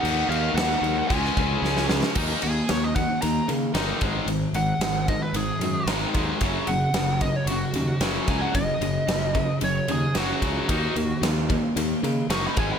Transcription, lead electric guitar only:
\new Staff \with { instrumentName = "Lead electric guitar" } { \time 4/4 \key dis \minor \tempo 4 = 113 fis''8 eis''8 fis''4 gis''4. r8 | r8 gis'8 cis''16 dis''16 fis''8 ais''8 r4. | r8 fis''4 dis''16 b'16 gis'4 r4 | r8 fis''4 dis''16 cis''16 fis'4 r8 gis''16 fis''16 |
dis''2 cis''8 gis'8 fis'4~ | fis'4 r2 cis'''16 b''16 gis''16 b''16 | }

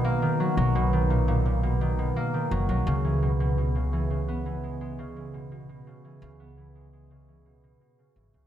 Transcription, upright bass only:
\new Staff \with { instrumentName = "Upright bass" } { \clef bass \time 4/4 \key cis \dorian \tempo 4 = 85 b,,16 r8 b,,2~ b,,16 r8 fis,,16 b,,16 | cis,1~ | cis,16 r8 cis,2~ cis,16 r8 gis,,16 cis,16 | }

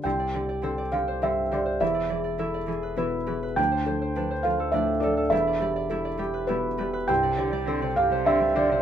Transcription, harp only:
\new Staff \with { instrumentName = "Harp" } { \time 3/4 \key c \major \tempo 4 = 102 c'16 d''16 d''16 d''16 c'16 d''16 g'16 c''16 c'8 c''16 c''16 | e'16 d''16 d''16 d''16 e'16 d''16 gis'16 b'16 e'8 b'16 b'16 | d'16 c''16 c''16 c''16 d'16 c''16 f'16 a'16 d'8 a'16 a'16 | e'16 d''16 d''16 d''16 e'16 d''16 g'16 b'16 e'8 b'16 b'16 |
c'16 d''16 d''16 d''16 c'16 d''16 g'16 c''16 c'8 c''16 c''16 | }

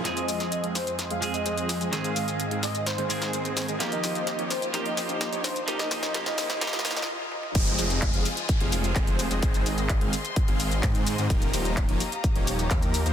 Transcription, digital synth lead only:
\new Staff \with { instrumentName = "Digital synth lead" } { \time 4/4 \key f \minor \tempo 4 = 128 r16 ees''4~ ees''16 c''8 r16 f''8 ees''8. r8 | r16 f''8. r8 ees''8 c''4. r8 | r16 ees''4~ ees''16 c''8 r16 ees''4~ ees''16 c''8 | r16 ees''8. r16 ees''8. r16 ees''16 r16 ees''16 r4 |
r1 | r1 | r1 | }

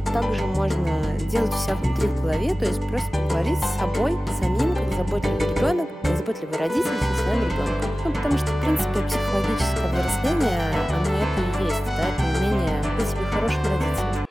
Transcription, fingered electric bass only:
\new Staff \with { instrumentName = "Fingered electric bass" } { \clef bass \time 4/4 \key g \major \tempo 4 = 185 g,,4. d,4. g,,4~ | g,,4. c,4. g,,4~ | g,,4. d,4. g,,4~ | g,,4. c,4. g,,4 |
g,,8 g,,8 g,,8 r4 d,8 r4 | r4. c,4. g,,4~ | g,,4. d,4. g,,4~ | g,,4. c,4. g,,4~ |
g,,4. d,4. g,,4~ | g,,4. c,4. g,,4~ | g,,4. d,4. g,,4 | }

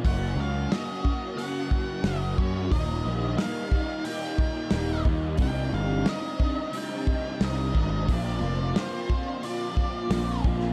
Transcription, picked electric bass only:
\new Staff \with { instrumentName = "Picked electric bass" } { \clef bass \time 4/4 \key c \minor \tempo 4 = 89 ges,,8 des,8 r2 ges,,8 ges,8 | ees,,8 bes,,8 r2 ees,,8 ees,8 | c,8 g,,8 r2 c,8 aes,,8 | bes,,8 f,,8 r2 bes,,8 bes,,8 | }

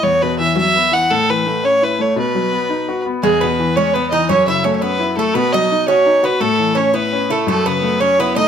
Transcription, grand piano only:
\new Staff \with { instrumentName = "Grand piano" } { \time 6/8 \key b \mixolydian \tempo 4. = 113 e,8 b,8 e8 fis8 b8 e8 | a,8 e8 a8 cis'8 e'8 a8 | b,8 fis8 b8 dis'8 fis'8 b8 | e,8 b,8 e8 gis8 b8 e8 |
fis,8 cis8 a8 cis'8 e'8 a8 | b,8 fis8 dis'8 fis'8 dis'8 fis'8 | a,8 e8 cis'8 e'8 cis'8 e'8 | fis,8 cis8 a8 cis'8 e'8 a8 | }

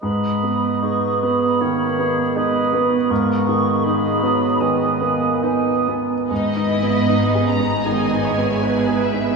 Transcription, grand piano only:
\new Staff \with { instrumentName = "Grand piano" } { \time 4/4 \key gis \minor \tempo 4 = 78 gis,8 b8 dis'8 b8 dis8 b8 dis'8 b8 | gis,8 dis8 dis'8 b8 dis8 b8 dis'8 b8 | \tuplet 3/2 { gis,8 dis'8 b8 dis'8 gis'8 dis'8 dis8 dis'8 b8 dis'8 gis'8 dis'8 } | }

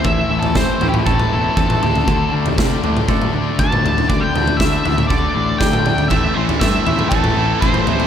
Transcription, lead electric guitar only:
\new Staff \with { instrumentName = "Lead electric guitar" } { \time 4/4 \key a \minor \tempo 4 = 119 \tuplet 3/2 { e''4 a'8 c''4 g'8 } a'2~ | a'8 r2 r8 a''4 | d''16 g''8. e''4 d''4 g''4 | e''8 c''8 e''4 a'4 c''4 | }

